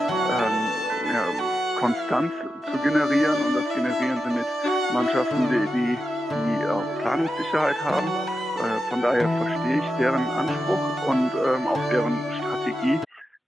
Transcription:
Already playing: D3 A3 B3 D4 E4
0.08 F#3 F#4 F#5
0.39 A4 A5
0.43 A4
0.52 B4
0.57 A4
0.67 B4
0.76 A4
0.83 B4 D5
0.90 A4 B4
1.05 A4 A5
1.39 F#4 F#5
1.85 E4 E5
1.89 E4
2.63 D4 E5
2.68 D4
2.73 D4 D5
2.82 D4
2.89 D4
2.95 D4
3.02 D4
3.12 D4
3.23 D4
3.33 D4
3.66 E4
3.70 E5
3.84 E4
3.88 E5
4.02 D5
4.11 E5
4.16 D5
4.24 E5
4.30 D5
4.64 D4 F#4
4.68 F#5
4.98 E4
5.03 E5
5.31 D3 D4
5.35 D5
5.61 F#4
5.66 F#5
5.97 E4 E5
6.29 D3 D4 D5
6.79 E4
6.86 A4
6.92 F#4
6.96 F#5
7.22 B4
7.27 B4 B5
7.47 B4
7.56 A4 A5
7.89 F#3 F#4 F#5
7.97 E4 A5
8.04 F#4 F#5
8.16 D5
8.24 B4 B5
8.56 A4 A5
8.82 A4
8.88 F#4 F#5
9.20 E3 E4 E5
9.54 D4 D5
9.79 F#4
9.85 E4 E5
10.15 F#4 F#5
10.41 E4
10.46 D3 D4 D5
10.97 F#5
11.11 E4 E5
11.23 F#4
11.28 E4
11.38 F#4
11.43 D4 E4 D5
11.51 F#4
11.60 E4
11.75 D3 D4 D5
12.02 E4
12.06 D4 D5
12.39 F#4 F#5
12.73 E4 E5
12.98 D3 E4

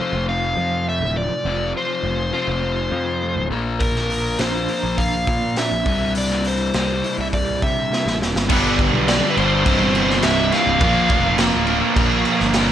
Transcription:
Already playing: F2 F3 A3 C5
0.00 F2 C3 F4
0.13 F1
0.29 C4 F5
0.57 F2 F3
0.88 A3 E5
1.01 D1
1.17 F3 D5
1.45 F1 F2 C3 F3
1.76 F4 C5
2.03 F1 A3
2.33 F2 C3 F3 F4 C5
2.48 F1
2.63 C4
2.92 F2 F3
3.23 A3
3.36 D1
3.51 A#1 A#2 F3 A#3
3.80 A#2 A#4, kick, open hi-hat
3.96 snare
4.10 A#4, open hi-hat
4.39 A#1 A#2 F3 A#3 D4 C5, snare, open hi-hat
4.68 A#4, open hi-hat
4.83 A#1
4.98 F4 F5, kick, open hi-hat
5.27 A#2 A#3, kick, open hi-hat
5.56 D4 E5, snare, open hi-hat
5.72 A#1
5.86 C2 G2 C3, kick, open hi-hat
6.15 C2 D5, open hi-hat
6.30 snare
6.45 E4 C5, open hi-hat
6.73 C2 G2 C3, snare, open hi-hat
7.04 E4, open hi-hat
7.18 C2 E5
7.33 G3 D5, kick, open hi-hat
7.62 G2 C3 E5, kick, open hi-hat
7.92 C3, snare
8.06 A1, snare
8.21 E1 G2, snare
8.35 G1, snare
8.49 G1 G2 D3 G3 B3 D4 G4, kick, crash
8.79 kick, crash
8.93 B1
9.08 G2 D3 G3 D5, snare, crash
9.31 B4
9.36 G1 G2 D3 G3 B3 D4 G4 C5, crash
9.66 C1 C2 G2 C3 G3 E4, kick, crash
9.80 G1
9.95 crash
10.11 snare
10.22 C1 C2 G2 C3 E5, snare, crash
10.52 C2 G2 C3 G3 E4 F5, snare, crash
10.67 C1
10.80 A#1 A#2 F3 A#3 D4 F4 A#4, kick, crash
11.09 F1, kick, crash
11.38 A#2 F3 A#3, snare, crash
11.54 D1
11.67 A#2 F3 A#3 D4 F4 A#4, crash
11.96 A#1 A#2 F3 A#3, kick, crash
12.25 crash
12.40 G1, snare
12.53 A#2 F3 A#3 D4 F4 A#4, snare, crash

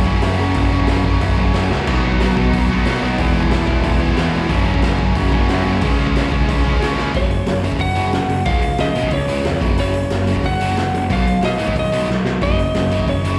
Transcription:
0.05 F#1 F#2 C#3 F#3 A#3 C#4, kick
0.22 F#2 C#3 F#3 A#3 C#4, snare, open hi-hat
0.37 F#1 F#2 C#3 F#3 A#3 C#4
0.54 F#1 F#2 C#3 F#3 A#3 C#4, kick, open hi-hat
0.71 F#1 F#2 C#3 F#3 A#3 C#4
0.80 kick
0.87 F#1 F#2 C#3 F#3 A#3 C#4, snare, open hi-hat
1.04 F#1 F#2 C#3 F#3 A#3 C#4, kick
1.20 F#1 F#2 C#3 F#3 A#3 C#4, kick, open hi-hat
1.36 F#1 F#2 C#3 F#3 A#3 C#4, kick
1.54 F#2 C#3 F#3 A#3 C#4, snare, open hi-hat
1.70 C#2 F#2 C#3 F#3 A#3 C#4, snare
1.86 B1 B2 F#3 B3 D#4, kick, crash
1.91 B3
2.04 B1 B2 F#3 B3 D#4
2.12 kick
2.20 B1 B2 F#3 B3 D#4, snare, open hi-hat
2.36 B1 B2 F#3 B3 D#4, kick
2.53 B1 B2 F#3 B3 D#4, kick, open hi-hat
2.69 B1 B2 F#3 B3 D#4, kick
2.84 B2 F#3 B3 D#4, snare, open hi-hat
3.01 B1 B2 F#3 B3 D#4
3.18 E1 E2 B2 E3 G#3 B3 E4, kick, open hi-hat
3.33 E1 E2 B2 E3 G#3 B3 E4
3.43 kick
3.50 E1 E2 B2 E3 G#3 B3 E4, snare, open hi-hat
3.66 E1 E2 B2 E3 G#3 B3 E4, kick
3.82 E1 E2 B2 E3 G#3 B3 E4, kick, open hi-hat
3.98 E1 E2 B2 E3 G#3 B3 E4, kick
4.03 E2
4.15 E2 B2 E3 G#3 B3 E4, snare, open hi-hat
4.19 E3
4.32 E1 E2 B2 E3 G#3 B3 E4
4.48 F#1 F#2 C#3 F#3 A#3 C#4, kick, open hi-hat
4.65 F#1 F#2 C#3 F#3 A#3 C#4
4.74 kick
4.82 F#1 F#2 C#3 F#3 A#3 C#4, snare, open hi-hat
4.99 F#1 F#2 C#3 F#3 A#3 C#4, kick
5.15 F#1 F#2 C#3 F#3 A#3 C#4, kick, open hi-hat
5.32 F#1 F#2 C#3 F#3 A#3 C#4, kick
5.49 F#2 C#3 F#3 A#3 C#4, snare, open hi-hat
5.65 F#1 F#2 C#3 F#3 A#3 C#4
5.81 C#2 C#3 F3 G#3 C#4, kick, open hi-hat
5.99 C#2 C#3 F3 G#3 C#4
6.07 kick
6.15 C#2 C#3 F3 G#3 C#4, snare, open hi-hat
6.31 C#2 C#3 F3 G#3 C#4, kick
6.48 C#2 C#3 F3 G#3 C#4, kick, open hi-hat
6.65 C#2 C#3 F3 G#3 C#4, kick
6.80 C#3 F3 G#3 C#4, snare, open hi-hat
6.96 C#2 C#3 F3 G#3 C#4, snare
7.12 F#1 F#2 C#3 F#3, kick, open hi-hat
7.17 C#5
7.30 F#2 C#3, open hi-hat
7.46 F#1 F#2 C#3, snare, open hi-hat
7.63 F#2 C#3 F#3, open hi-hat
7.72 kick
7.78 F#1 F#2 C#3 F#5, kick, open hi-hat
7.95 F#1 F#2 C#3 F#3, open hi-hat
8.12 F#1 F#2 C#3, snare, open hi-hat
8.29 F#1 F#2 C#3, open hi-hat
8.45 C#2 C#3 F3 G#3 F5, kick, open hi-hat
8.62 C#3 F3, open hi-hat
8.78 C#3 F3 D#5, snare, open hi-hat
8.95 B2 C#3 F3 G#3, open hi-hat
9.03 kick
9.11 C#2 C#3 F3 C#5, kick, open hi-hat
9.28 C#2 C#3 F3 G#3, open hi-hat
9.44 F2 C#3 F3, snare, open hi-hat
9.60 F#1 F#2 C#3 F#3, kick, open hi-hat
9.78 F#1 F#2 C#3 F#3 C#5, open hi-hat
9.94 F#2 C#3, open hi-hat
10.10 F#1 F#2 C#3, snare, open hi-hat
10.27 F#2 C#3 F#3, open hi-hat
10.36 kick
10.44 F#1 F#2 C#3 F#5, kick, open hi-hat
10.60 F#1 F#2 C#3 F#3, open hi-hat
10.77 F#1 F#2 C#3, snare, open hi-hat
10.95 F#1 F#2 C#3, open hi-hat
11.10 B1 B2 F#3 B3 F5, kick, open hi-hat
11.26 B2 F#3, open hi-hat
11.41 B2 F#3 D#5, snare, open hi-hat
11.58 G#2 B2 F#3 B3, open hi-hat
11.68 kick
11.76 B1 B2 F#3 D#5, kick, open hi-hat
11.92 B1 B2 F#3 B3, open hi-hat
12.09 B1 B2 F#3, snare
12.25 B1 B2 F#3, snare
12.42 F#1 F#2 C#3 F#3 D#5, kick, open hi-hat
12.58 F#2 C#3, open hi-hat
12.75 F#1 F#2 C#3, snare, open hi-hat
12.91 F#2 C#3 F#3, open hi-hat
12.99 kick
13.07 F#1 F#2 C#3 C#5, kick, open hi-hat
13.24 F#1 F#2 C#3 F#3, open hi-hat

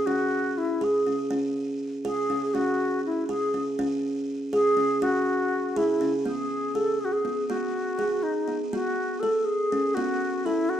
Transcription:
0.06 C#4 F#4
0.58 E4
0.81 G#4
1.07 C#4
1.31 C#4
2.05 G#4
2.30 C#4
2.47 G#4
2.54 C#4 F#4
3.06 E4
3.29 G#4
3.54 C#4
3.79 C#4
4.53 G#4
4.77 C#4
5.02 C#4 F#4
5.76 E4 G#4
6.01 C#4
6.25 B3 G#4
6.75 G#4 A4
7.00 G#4
7.05 F#4
7.13 G#4
7.25 B3
7.49 B3 F#4
7.99 G#4
8.23 D#4
8.48 B3
8.72 B3 F#4
9.20 A4
9.45 G#4
9.72 C#4
9.95 B3 F#4
10.46 E4 A4
10.69 F#4

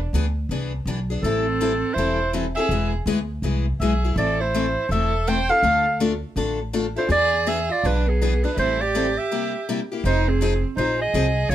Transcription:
0.13 D2 E3 B3 D4 G#4
0.49 C2 E3 B3 D4 G#4
0.86 B1 E3 B3 D4 G#4
1.10 B3 D4 G#4
1.22 A1 E3 G3 C4 E4 A4
1.61 E3 G3 C4 E4 A4
1.94 E1 E3 E4 C5
1.98 G3 C4 E4 A4
2.33 E3 G3 C4 E4 A4
2.55 E4 G#4 A4 E5
2.59 C4
2.69 E1 E3 G#3 B3 E4 G#4
3.06 D2 E3 G#3 B3 E4 G#4
3.42 C2 E3 G#3 B3 E4 G#4
3.80 B1 E3 G#3 B3 E4 G#4 E5
4.04 B3 E4 G#4
4.16 A1 E3 A3 C4 E4 A4 D5
4.40 E4 C5
4.55 E3 A3 C4 E4 A4
4.89 E1 E3 A3 C4 E4 A4 E5
5.27 E3 A3 C4 E4 A4 C5 G5
5.49 C4 E4 A4 F5
5.63 D2 D3 A3 D4 F4 A4
6.00 D3 A3 D4 F4 A4
6.36 A1 D3 A3 D4 F4 A4
6.73 D3 A3 D4 F4 A4
6.96 D4 E4 F4 A4 C5
7.09 E2 E3 B3 D4 G#4 D5
7.47 E3 B3 D4 G#4 E5
7.70 F4 D5
7.84 B1 E3 B3 D4 G#4 B4
8.07 B3 G#4
8.22 E3 B3 D4 G#4
8.44 B3 D4 G#4 B4
8.57 A1 E3 G3 C4 E4 A4 C5
8.81 G4 D5
8.95 E3 G3 C4 E4 A4
9.18 G4 E5
9.32 C3 G3 A#3 E4 G4
9.69 C3 G3 A#3 E4 G4
9.92 A#3 E4 G4
10.04 F1 F3 C4 D#4 G#4 C5
10.28 C4 G#4
10.41 F3 C4 D#4 G#4
10.77 A#1 F3 C4 D#4 G#4 C5
11.00 G#4 D#5
11.14 C2 F3 C4 D#4 G#4
11.49 C#2 C#3 G#3 F4 C#5

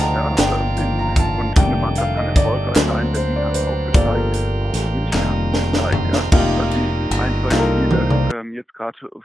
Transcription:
Already playing: F3 A#3 D4 D#4 F4 D5 D#5 F#5 G5 A5
0.00 D2 A#5
0.38 G1 G5, snare, clap, closed hi-hat
0.77 D#3 F3 A#3 D4 G5, closed hi-hat
0.99 A#5
1.11 A#5
1.16 A5, kick, closed hi-hat
1.56 F1 D#3 G3 A3 D4 G4 G5, kick, closed hi-hat
1.95 F5, closed hi-hat
2.17 D#5
2.36 G1 D5, kick, closed hi-hat
2.75 D2 D#3 F#3 A#3 C4 D4 A#4, snare, clap, closed hi-hat
2.81 F#3
3.15 C5, closed hi-hat
3.36 D5
3.48 B4
3.54 C5, closed hi-hat
3.93 G1 F3 G3 A#3 F4 G4 A4 D5, kick, closed hi-hat
4.08 A4
4.15 A#4
4.34 closed hi-hat
4.73 A1, snare, closed hi-hat
5.11 F1 D#3 G3 A#3 D#4 F4 A4, snare, clap
5.18 A#4
5.52 G5, snare
5.73 snare
5.92 C5, floor tom
6.13 snare
6.31 F1 G3 A#3 D#4 F4 G4 A#4, kick, crash
6.71 ride bell
7.11 G1, ride bell
7.51 C2 A#3 D#4 F4 A4, snare, clap
7.59 A#4
7.91 C5, high tom
8.10 D5, mid tom

